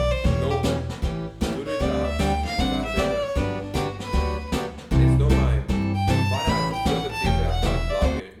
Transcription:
0.00 0.13 D5 loud
0.11 0.27 C5 medium
0.24 0.87 E1 medium
0.24 0.46 E3 medium
0.24 0.47 A3 medium
0.24 0.47 C#4 medium
0.24 0.47 G4 medium
0.24 0.49 C#5 medium
0.24 brush sweep soft
0.24 kick soft
0.24 snare soft
0.50 0.58 G4 medium
0.63 0.75 E3 medium
0.63 0.76 A3 medium
0.63 0.76 C#4 medium
0.63 0.76 G4 medium
0.63 kick soft
0.63 snare medium
0.63 hi-hat pedal medium
0.89 snare soft
1.02 1.65 A1 medium
1.02 1.25 E3 medium
1.02 1.25 A3 medium
1.02 1.25 C#4 medium
1.02 1.25 G4 medium
1.02 brush sweep soft
1.02 kick soft
1.02 snare soft
1.41 1.53 E3 medium
1.41 1.53 A3 medium
1.41 1.53 C#4 medium
1.41 1.53 G4 medium
1.41 kick soft
1.41 snare medium
1.41 hi-hat pedal soft
1.67 1.83 C#5 medium
1.79 2.43 D2 medium
1.79 2.02 D3 medium
1.79 2.02 G3 medium
1.79 2.02 C4 medium
1.79 2.03 D4 medium
1.79 2.03 G4 medium
1.79 2.07 D5 medium
1.79 brush sweep soft
1.79 kick soft
1.79 snare soft
2.05 2.22 E5 medium
2.19 2.31 D3 medium
2.19 2.31 G3 medium
2.19 2.31 C4 medium
2.19 2.31 D4 medium
2.19 2.32 G4 medium
2.19 2.44 G5 medium
2.19 kick soft
2.19 snare medium
2.19 hi-hat pedal medium
2.45 2.61 F5 loud
2.45 snare soft
2.58 3.20 A1 medium
2.58 2.80 D3 medium
2.58 2.81 G3 medium
2.58 2.81 C4 medium
2.58 2.81 D4 medium
2.58 2.81 G4 medium
2.58 2.84 F#5 medium
2.58 brush sweep soft
2.58 kick soft
2.58 snare soft
2.85 2.99 E5 medium
2.96 3.08 D3 medium
2.96 3.09 G3 medium
2.96 3.09 C4 medium
2.96 3.09 D4 medium
2.96 3.09 G4 medium
2.96 3.24 D5 medium
2.96 kick soft
2.96 snare medium
2.96 hi-hat pedal medium
3.23 3.40 C#5 medium
3.35 3.98 G1 medium
3.35 3.58 D3 medium
3.35 3.58 F#3 medium
3.35 3.58 B3 medium
3.35 3.58 D4 medium
3.35 3.59 G4 medium
3.35 3.61 B4 medium
3.35 brush sweep soft
3.35 kick soft
3.35 snare soft
3.62 3.77 D4 soft
3.74 3.86 D3 medium
3.74 3.86 F#3 medium
3.74 3.86 B3 medium
3.74 3.86 D4 medium
3.74 4.00 F#4 medium
3.74 3.87 G4 medium
3.74 kick soft
3.74 snare medium
3.74 hi-hat pedal medium
4.00 4.49 B4 medium
4.00 snare soft
4.13 4.76 D2 medium
4.13 4.35 D3 medium
4.13 4.35 F#3 medium
4.13 4.36 B3 medium
4.13 4.36 D4 medium
4.13 4.36 G4 medium
4.13 brush sweep soft
4.13 kick soft
4.13 snare soft
4.52 4.64 D3 medium
4.52 4.64 F#3 medium
4.52 4.64 B3 medium
4.52 4.65 D4 medium
4.52 4.65 G4 medium
4.52 kick soft
4.52 snare medium
4.52 hi-hat pedal medium
4.78 snare soft
4.91 5.53 C2 medium
4.91 5.13 C3 medium
4.91 5.13 E3 medium
4.91 5.13 G3 medium
4.91 5.14 C4 medium
4.91 5.14 E4 medium
4.91 5.14 A4 medium
4.91 brush sweep soft
4.91 kick soft
4.91 snare soft
5.29 5.42 C3 medium
5.29 5.42 E3 medium
5.29 5.42 G3 medium
5.29 5.42 C4 medium
5.29 5.42 E4 medium
5.29 5.42 A4 medium
5.29 kick soft
5.29 snare medium
5.29 hi-hat pedal medium
5.68 6.31 G2 medium
5.68 5.91 C3 medium
5.68 5.91 E3 medium
5.68 5.91 G3 medium
5.68 5.91 C4 medium
5.68 5.91 E4 medium
5.68 5.91 A4 medium
5.68 brush sweep soft
5.68 kick soft
5.68 snare soft
5.95 6.11 G5 medium
6.07 6.19 C3 medium
6.07 6.19 E3 medium
6.07 6.19 G3 medium
6.07 6.20 C4 medium
6.07 6.20 E4 medium
6.07 6.20 A4 medium
6.07 6.36 A5 medium
6.07 kick soft
6.07 snare medium
6.07 hi-hat pedal medium
6.34 6.51 A#5 loud
6.46 7.08 A1 medium
6.46 6.68 C#3 medium
6.46 6.69 E3 medium
6.46 6.69 A3 medium
6.46 6.69 C#4 medium
6.46 6.69 G4 medium
6.46 6.72 B5 loud
6.46 brush sweep soft
6.46 kick soft
6.46 snare soft
6.73 6.89 G5 medium
6.85 6.97 C#3 medium
6.85 6.97 E3 medium
6.85 6.97 A3 medium
6.85 6.98 C#4 medium
6.85 6.98 G4 medium
6.85 7.10 F#5 medium
6.85 kick soft
6.85 snare medium
6.85 hi-hat pedal medium
7.11 7.28 A5 loud
7.23 7.86 E1 medium
7.23 7.46 C#3 medium
7.23 7.46 E3 medium
7.23 7.46 A3 medium
7.23 7.46 C#4 medium
7.23 7.47 G4 medium
7.23 7.50 G5 medium
7.23 brush sweep soft
7.23 kick soft
7.23 snare soft
7.50 7.67 F#5 medium
7.62 7.74 C#3 medium
7.62 7.75 E3 medium
7.62 7.75 A3 medium
7.62 7.75 C#4 medium
7.62 7.75 G4 medium
7.62 7.91 E5 medium
7.62 kick soft
7.62 snare medium
7.62 hi-hat pedal medium
7.90 8.06 D5 loud
8.01 8.20 D2 medium
8.01 8.20 D3 medium
8.01 8.20 A3 medium
8.01 8.20 C4 medium
8.01 8.20 F#4 medium
8.01 8.20 A4 medium
8.01 8.20 C5 medium
8.01 brush sweep soft
8.01 kick soft
8.01 snare soft

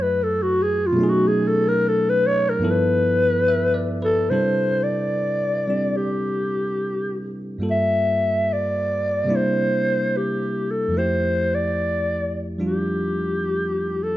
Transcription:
0.00 0.94 F#2 medium
0.00 0.92 F#3 medium
0.00 0.95 A3 medium
0.00 0.98 E4 medium
0.00 0.99 G#4 medium
0.00 0.25 B4 medium
0.23 0.44 A4 medium
0.42 0.64 F#4 medium
0.62 0.88 G#4 medium
0.87 1.11 F4 medium
0.92 2.60 B2 medium
0.92 2.60 F#3 medium
0.97 2.62 A3 medium
0.97 2.63 C#4 medium
0.97 2.64 D#4 medium
1.03 2.65 G#4 medium
1.09 1.29 F#4 medium
1.28 1.49 G#4 medium
1.48 1.70 A4 medium
1.68 1.90 A#4 medium
1.88 2.11 A4 medium
2.09 2.28 B4 medium
2.27 2.51 C#5 loud
2.50 2.72 A#4 medium
2.59 4.28 G2 medium
2.59 4.28 F3 medium
2.59 4.29 B3 medium
2.59 4.30 E4 soft
2.64 4.30 A4 medium
2.71 3.87 B4 medium
3.48 3.98 E5 medium
3.74 4.17 D5 medium
4.02 4.31 A4 medium
4.02 4.45 B4 medium
4.30 7.62 C3 soft
4.30 5.66 G3 soft
4.30 5.69 D4 soft
4.30 7.63 E4 soft
4.30 7.62 A4 medium
4.30 4.85 C5 medium
4.83 5.98 D5 medium
5.67 7.59 G3 soft
5.67 7.62 C4 soft
5.67 7.63 D4 soft
5.67 7.63 G4 soft
5.96 7.34 G4 medium
7.58 9.26 G2 soft
7.58 9.25 G3 soft
7.58 9.27 A#3 soft
7.58 9.28 F4 soft
7.63 9.28 A4 soft
7.71 8.55 E5 medium
8.53 9.37 D5 medium
9.24 10.92 C3 soft
9.24 10.93 G3 soft
9.24 10.93 A#3 soft
9.29 10.94 D4 soft
9.29 10.95 E4 medium
9.36 10.18 C5 medium
10.17 10.72 G4 medium
10.71 10.99 A4 medium
10.88 14.16 F2 soft
10.88 12.57 F3 soft
10.94 14.16 A3 soft
10.94 14.16 E4 soft
10.94 11.56 C5 medium
10.99 14.16 G4 soft
11.55 12.44 D5 medium
12.58 14.16 F3 soft
12.58 14.16 G3 soft
12.58 14.16 D4 soft
12.58 14.16 F4 soft
12.64 14.05 G4 medium
14.03 14.16 A4 medium

